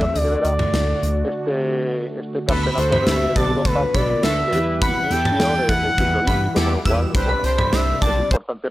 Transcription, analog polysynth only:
2.49 2.63 D4 loud
2.49 2.63 F#4 medium
2.49 2.63 A4 loud
2.78 2.92 D4 loud
2.78 2.92 F#4 medium
2.78 2.92 A4 loud
3.07 3.21 D4 medium
3.07 3.21 F#4 medium
3.07 3.21 A4 medium
3.36 3.50 D4 medium
3.36 3.50 F#4 medium
3.36 3.50 A4 medium
3.65 3.79 D4 medium
3.65 3.79 F#4 medium
3.65 3.79 A4 medium
3.94 4.08 D4 medium
3.94 4.08 F#4 medium
3.94 4.08 A4 medium
4.23 4.37 D4 loud
4.23 4.37 F#4 medium
4.23 4.37 A4 loud
4.52 4.99 E4 medium
4.52 4.99 G4 medium
4.52 4.99 B4 medium
5.11 5.25 E4 loud
5.11 5.25 G4 medium
5.11 5.25 A4 loud
5.40 5.54 E4 medium
5.40 5.54 G4 medium
5.40 5.54 B4 medium
5.69 5.83 E4 medium
5.69 5.83 G4 medium
5.69 5.83 B4 medium
5.98 6.12 E4 medium
5.98 6.12 G4 medium
5.98 6.12 B4 medium
6.27 6.41 E4 medium
6.27 6.41 G4 medium
6.27 6.41 B4 medium
6.56 6.70 E4 loud
6.56 6.70 G4 loud
6.56 6.70 A4 loud
6.86 7.00 E4 loud
6.86 7.00 G4 medium
6.86 7.00 B4 loud
7.15 7.29 D4 loud
7.15 7.29 G4 medium
7.15 7.29 C5 loud
7.44 7.58 D4 loud
7.44 7.58 G4 medium
7.44 7.58 C5 loud
7.73 7.87 D4 medium
7.73 7.87 G4 medium
7.73 7.87 C5 medium
8.02 8.16 D4 medium
8.02 8.16 G4 medium
8.02 8.16 C5 medium
8.31 8.37 D4 medium
8.31 8.37 G4 medium
8.31 8.37 C5 medium

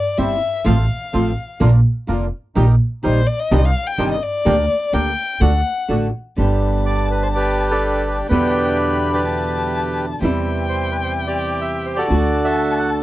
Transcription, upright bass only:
0.19 0.38 G1 medium
0.66 0.86 A1 medium
1.14 1.34 A1 medium
1.61 1.80 A#1 loud
2.09 2.28 F1 medium
2.56 2.76 A#1 loud
3.05 3.24 A#1 medium
3.51 3.71 C2 loud
3.98 4.18 G1 medium
4.46 4.66 D2 loud
4.94 5.13 D2 medium
5.41 5.61 D2 loud
5.89 6.10 A1 medium
6.38 8.21 G1 medium
8.31 10.12 E2 medium
10.22 12.01 E2 medium
12.10 13.03 D2 medium

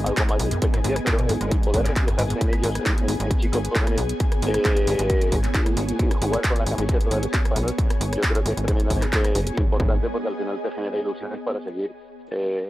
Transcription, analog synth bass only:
0.00 0.11 G#1 loud
0.40 0.56 B1 medium
0.84 1.00 G#1 loud
1.29 1.37 G#1 medium
1.41 1.56 G#1 medium
1.74 1.90 G#1 medium
2.19 2.35 G#1 loud
2.63 2.79 G#1 loud
3.08 3.16 G#1 medium
3.20 3.35 G#1 medium
3.53 3.69 G#1 loud
3.98 4.14 B1 medium
4.42 4.58 G#1 loud
4.87 4.96 G#1 medium
4.99 5.14 G#1 medium
5.32 5.48 G#1 medium
5.77 5.93 G#1 loud
6.22 6.38 G#1 loud
6.66 6.75 G#1 medium
6.78 6.94 G#1 medium
7.11 7.27 G#1 loud
7.56 7.72 B1 medium
8.01 8.17 G#1 loud
8.46 8.54 G#1 medium
8.57 8.73 G#1 medium
8.90 9.06 G#1 medium
9.35 9.51 F#1 medium
9.57 9.70 G#1 loud
9.80 10.01 G#1 loud

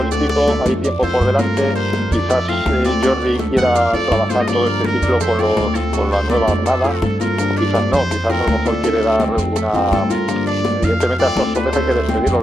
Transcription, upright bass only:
0.00 0.60 D2 medium
0.66 1.00 F2 loud
1.02 1.19 F2 medium
1.20 2.06 G2 medium
2.11 2.62 F2 medium
2.66 3.51 D2 loud
3.57 3.91 F2 medium
3.93 4.10 F2 medium
4.11 4.96 G2 medium
5.02 5.53 F2 medium
5.56 6.42 D2 medium
6.48 6.98 F2 loud
7.02 7.87 G2 medium
7.92 8.43 F2 loud
8.47 9.32 D2 medium
9.37 9.71 F2 medium
9.73 9.90 F2 medium
9.91 10.76 G2 loud
10.82 11.33 F2 medium
11.36 12.21 D2 medium
12.26 12.41 F2 loud

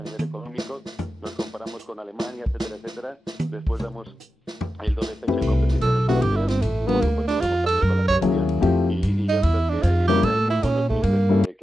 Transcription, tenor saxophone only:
5.82 6.06 A4 medium
6.09 6.24 F#4 medium
6.22 6.38 G4 medium
6.36 6.49 E4 medium
6.48 6.63 C4 medium
6.61 6.89 A3 medium
6.87 7.02 B3 loud
7.01 7.27 A#3 medium
7.28 7.42 D4 medium
7.41 7.66 F4 medium
7.66 7.83 A4 medium
7.82 8.08 A#4 medium
8.08 8.16 C#5 loud
9.28 9.44 D#4 medium
9.42 9.71 E4 medium
9.69 9.84 D4 medium
9.82 10.07 F4 medium
10.08 10.25 G4 loud
10.24 10.49 A4 loud
10.50 10.65 E4 medium
10.64 10.89 C#4 medium
10.89 11.04 A3 medium
11.03 11.45 A#3 medium

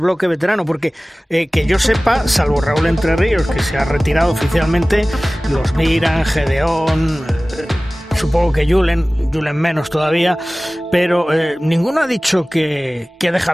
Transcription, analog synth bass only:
1.64 1.70 A1 medium
1.74 1.80 A1 loud
1.84 1.91 A1 medium
2.05 2.11 A1 medium
2.15 2.21 A1 loud
2.25 2.32 A1 medium
2.46 2.52 A1 medium
2.56 2.63 A1 loud
2.67 2.73 A2 medium
2.87 2.93 B1 medium
2.97 3.04 A1 loud
3.08 3.14 A1 medium
3.28 3.34 A1 medium
3.39 3.45 A1 loud
3.49 3.55 A1 medium
3.69 3.76 A1 medium
3.80 3.86 A1 loud
3.90 3.96 A1 medium
4.10 4.17 A1 medium
4.21 4.27 A1 loud
4.31 4.37 A2 medium
4.52 4.58 B1 medium
4.62 4.68 A1 loud
4.72 4.78 A1 medium
4.93 4.99 A1 medium
5.03 5.09 A1 loud
5.13 5.19 A1 medium
5.34 5.40 A1 medium
5.44 5.50 A1 loud
5.54 5.60 A1 medium
5.75 5.81 A1 medium
5.85 5.91 A1 loud
5.95 6.02 A2 medium
6.16 6.22 B1 medium
6.26 6.32 A1 loud
6.36 6.43 A1 medium
8.11 9.30 A1 loud

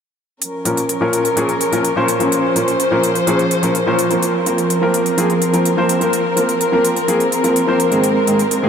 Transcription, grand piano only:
0.65 0.78 A#2 medium
0.65 0.78 F3 medium
0.65 0.78 A#3 medium
0.65 0.78 C#4 medium
0.65 0.79 A#4 medium
1.01 1.21 A#2 medium
1.01 1.22 F3 medium
1.01 1.22 A#3 medium
1.01 1.22 C#4 medium
1.01 1.22 A#4 medium
1.36 1.49 A#2 medium
1.36 1.50 F3 medium
1.36 1.50 A#3 medium
1.36 1.50 C#4 medium
1.36 1.50 G#4 medium
1.72 1.85 A#2 medium
1.72 1.85 F3 medium
1.72 1.85 A#3 medium
1.72 1.86 C#4 medium
1.72 1.86 A#4 medium
1.96 2.17 A#2 medium
1.96 2.17 F3 medium
1.96 2.17 A#3 medium
1.96 2.17 C#4 medium
1.96 2.18 C5 medium
2.20 2.40 A#2 medium
2.20 2.41 F3 medium
2.20 2.41 A#3 medium
2.20 2.41 C#4 medium
2.20 2.41 A#4 medium
2.55 2.68 A#2 medium
2.55 2.69 F3 medium
2.55 2.69 A#3 medium
2.55 2.69 C#4 medium
2.55 2.69 A#4 medium
2.91 3.12 A#2 medium
2.91 3.12 F3 medium
2.91 3.12 A#3 medium
2.91 3.12 C#4 medium
2.91 3.12 A#4 medium
3.27 3.40 A#2 medium
3.27 3.40 F3 medium
3.27 3.40 A#3 medium
3.27 3.40 C#4 medium
3.27 3.40 G#4 medium
3.62 3.76 A#2 medium
3.62 3.76 F3 medium
3.62 3.76 A#3 medium
3.62 3.76 C#4 medium
3.62 3.76 A#4 medium
3.86 4.08 A#2 medium
3.86 4.08 F3 medium
3.86 4.08 A#3 medium
3.86 4.08 C#4 medium
3.86 4.08 C5 medium
4.10 4.31 F3 medium
4.10 4.31 A#3 medium
4.10 4.31 C4 medium
4.10 4.32 A#4 medium
4.46 4.59 F3 medium
4.46 4.59 A#3 medium
4.46 4.59 C4 medium
4.46 4.60 A#4 medium
4.82 5.02 F3 medium
4.82 5.03 A#3 medium
4.82 5.03 C4 medium
4.82 5.03 A#4 medium
5.17 5.30 F3 medium
5.17 5.31 A#3 medium
5.17 5.31 C4 medium
5.17 5.31 G#4 medium
5.53 5.66 F3 medium
5.53 5.66 A#3 medium
5.53 5.67 C4 medium
5.53 5.67 A#4 medium
5.77 5.98 F3 medium
5.77 5.98 A#3 medium
5.77 5.98 C4 medium
5.77 5.99 C5 medium
6.01 6.21 F3 medium
6.01 6.22 A#3 medium
6.01 6.22 C4 medium
6.01 6.22 A#4 medium
6.36 6.49 F3 medium
6.36 6.50 A#3 medium
6.36 6.50 C4 medium
6.36 6.50 A#4 medium
6.72 6.93 F3 medium
6.72 6.93 A#3 medium
6.72 6.93 C4 medium
6.72 6.93 A#4 medium
7.08 7.21 F3 medium
7.08 7.21 A#3 medium
7.08 7.21 C4 medium
7.08 7.21 G#4 medium
7.43 7.57 F3 medium
7.43 7.57 A#3 medium
7.43 7.57 C4 medium
7.43 7.57 A#4 medium
7.67 7.88 F3 medium
7.67 7.89 A#3 medium
7.67 7.89 C4 medium
7.67 7.89 C5 medium
7.91 8.12 G#2 medium
7.91 8.12 D#3 medium
7.91 8.12 A#3 medium
7.91 8.12 C4 medium
7.91 8.12 G#4 medium
8.27 8.40 G#2 medium
8.27 8.40 D#3 medium
8.27 8.40 A#3 medium
8.27 8.40 C4 medium
8.27 8.41 G#4 medium
8.62 8.68 G#2 medium
8.62 8.68 D#3 medium
8.62 8.68 A#3 medium
8.62 8.68 C4 medium
8.62 8.68 G#4 medium

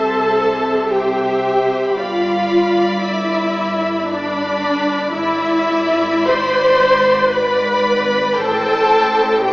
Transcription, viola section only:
0.00 0.89 A4 medium
0.89 1.96 G4 medium
1.96 3.03 F4 medium
3.03 4.07 E4 medium
4.09 5.15 D4 medium
5.14 6.25 E4 medium
6.27 7.32 C5 medium
7.31 8.39 B4 medium
8.38 9.46 A4 medium
9.45 9.53 G4 medium

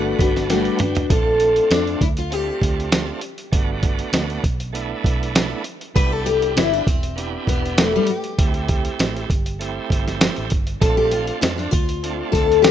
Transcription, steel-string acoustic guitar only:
0.00 0.19 A3 medium
0.00 0.20 D4 medium
0.00 0.20 F#4 medium
0.00 0.17 B4 medium
0.18 0.50 D4 soft
0.18 0.50 F#4 medium
0.18 0.49 B4 medium
0.49 0.80 G3 medium
0.49 0.80 A3 medium
0.49 0.81 D4 medium
0.49 0.81 F#4 medium
0.49 0.79 B4 medium
0.80 1.12 D4 soft
0.80 1.11 F#4 medium
0.80 1.10 B4 medium
1.11 1.67 A4 loud
1.72 2.03 D4 medium
2.02 2.07 E4 medium
2.18 2.33 F4 medium
2.33 3.84 G4 medium
5.96 6.12 B4 loud
6.12 6.26 A4 loud
6.26 6.56 G4 loud
6.57 6.73 E4 medium
6.73 6.87 D4 medium
6.87 7.48 C4 medium
7.48 7.79 B3 medium
7.78 7.95 A3 medium
7.96 8.09 G3 medium
8.10 9.57 G4 medium
10.81 10.97 A4 loud
10.97 11.12 G4 loud
11.11 11.41 F4 medium
11.41 11.46 E4 medium
11.58 11.71 D4 medium
11.71 12.35 F4 medium
12.32 12.62 A4 loud
12.62 12.70 G4 medium

